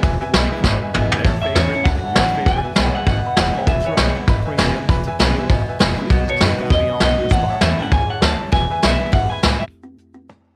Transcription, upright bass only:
X:1
M:4/4
L:1/8
Q:"Swing" 1/4=198
K:E
V:1 name="Upright bass" clef=bass
E,,, z B,,, z G,,, z G,,, z | A,,, z E,, z C,, z A,,, z | E,,, z B,,, z G,,, z E,,, z | E,,, z B,,, z G,,, z E,,, z |
E,,, z B,,, z G,,, z E,,, z | B,,, z F,, z D,, z B,,, z | A,,, z E,, z C,, z =D,, z | E,,, z B,,, z G,,, z C,, z |]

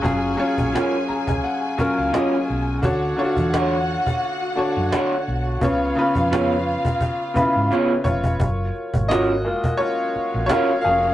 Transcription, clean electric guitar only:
X:1
M:4/4
L:1/8
Q:"Swing 16ths" 1/4=86
K:F#
V:1 name="Clean electric guitar"
z2 [CEAc] z3 [CEAc] z | z2 [=A,=DFc] z3 [A,DFc] z | z2 [B,EGc] z3 [B,EGc] z | z2 [CEAc] z3 [CEAc] z |]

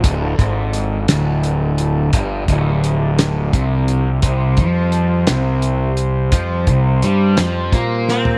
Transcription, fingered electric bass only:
X:1
M:6/8
L:1/8
Q:3/8=57
K:Dm
V:1 name="Fingered electric bass" clef=bass
D,,, ^G,,,2 D,,,3 | G,,, D,,,3 C,,2 | C,, F,,2 C,,3 | F,, C,, G,, F,, B,,2 |]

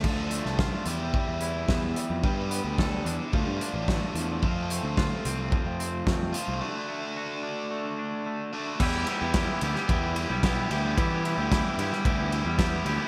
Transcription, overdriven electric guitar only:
X:1
M:4/4
L:1/16
Q:1/4=110
K:Ephr
V:1 name="Overdriven electric guitar"
[F,A,DA]6 [E,B,EG]8- [E,B,EG]2 | [B,DG]8 [F,A,DF]8 | [F,A,CF]12- [F,A,CF]2 [F,A,CF]2 | [A,D^F]12- [A,DF]2 [A,DF]2 |
[G,B,EG]3 [B,EG] [G,B,EG]2 [G,B,EG]2 [G,B,EG]2 [G,B,EG]2 [G,B,EG]2 [G,B,EG] [B,EG] | [G,B,EG]3 [B,EG] [G,B,EG]2 [G,B,EG]2 [G,B,EG]2 [G,B,EG]2 [G,B,EG]2 [G,B,EG] [B,EG] |]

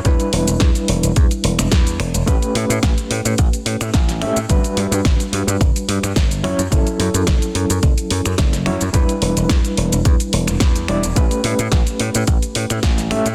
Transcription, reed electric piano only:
X:1
M:4/4
L:1/8
Q:"Swing 16ths" 1/4=108
K:Amix
V:1 name="Reed electric piano"
[G,DEB]6- [G,DEB] z | [A,CGB]6- [A,CGB] [A,CGe] | [G,DFB]6- [G,DFB] [F,CEc] | [F,CEA]6- [F,CEA] [F,CEc] |
[G,DEB]6- [G,DEB] [G,DEd] | [A,CGB]6- [A,CGB] [A,CGe] |]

